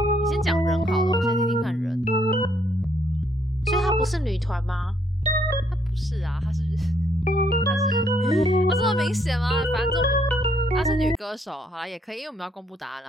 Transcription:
X:1
M:4/4
L:1/8
Q:"Swing" 1/4=150
K:F#mix
V:1 name="Tonewheel organ"
G2 E2 F A3 | z2 =A B z4 | z2 G =A z4 | z2 d c z4 |
z4 =G A c A | B D F B2 z2 A | (3B A B c B A F D E |]
V:2 name="Tonewheel organ" clef=bass
C,,2 E,,2 F,,2 A,,2 | B,,2 =A,,2 F,,2 D,,2 | ^B,,,2 =B,,,2 =A,,,2 G,,,2 | F,,,2 G,,,2 A,,,2 C,,2 |
D,,2 E,,2 D,,2 =G,,2 | G,,2 F,,2 G,,2 D,,2 | (3C,, B,,, G,,, B,,,2 A,,,2 G,,,2 |]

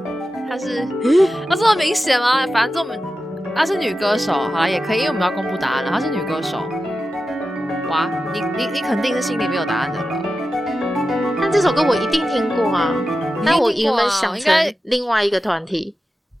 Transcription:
X:1
M:3/4
L:1/16
Q:1/4=106
K:Bphr
V:1 name="Flute"
e g e z2 g z e' g d' z2 | ^d f d z2 f z ^c' f b z2 | [K:Edor] z e f e z2 f b c' f b f | z e f e z2 f b c' f b f |
z e f e z2 f d' e' f d' f | z e f e z2 f d' e' f d' f | z e f e z a f c' d' f c' f | z e f e z a f c' d' f c' f |]
V:2 name="Grand piano"
d z g z c z A z e z A z | ^c z f z B z A z ^d z A z | [K:Edor] c z e z B z A z d z A z | c z e z B z A z d z A z |
e z a z d z c z f z c z | e z a z d z c z f z c z | d z f z c z B z e z B z | d z f z c z B z e z B z |]
V:3 name="Oboe"
z12 | z12 | [K:Edor] G12- | G8- G3 z |
F12- | F8- F3 z | A12- | A8- A3 z |]
V:4 name="Marimba"
D z C c D C G E A z E z | ^D z ^C B D C G F A z F z | [K:Edor] F D A C A D C F E G z E | F D A C A D C F E G z E |
F D c C c D C F E A z E | F D c C c D C F E A z E | F D B C B D C F E A F E | F D B C B D C F E A F E |]
V:5 name="Grand piano" clef=bass
A, z A, z G, C, z2 E, D, E, G, | A, z A, z G, ^C, z2 F, ^D, F, G, | [K:Edor] G, z G, A, F, C, A, G, E, D, E, F, | G, z G, A, F, C, A, G, E, D, E, F, |
A, z A, C F, C, C A, E, D, E, F, | A, z A, C F, C, C A, E, D, E, F, | A, z A, B, F, C, B, A, E, D, E, F, | A, z A, B, F, C, B, A, E, D, E, F, |]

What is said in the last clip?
她是要这么明显吗？反正这么她是女歌手，好了也可以，因为我们要公布答案了。她是女歌手。哇，你你你肯定是心里没有答案的了。但这首歌我一定听过啊，但我原本想成另外一个团体。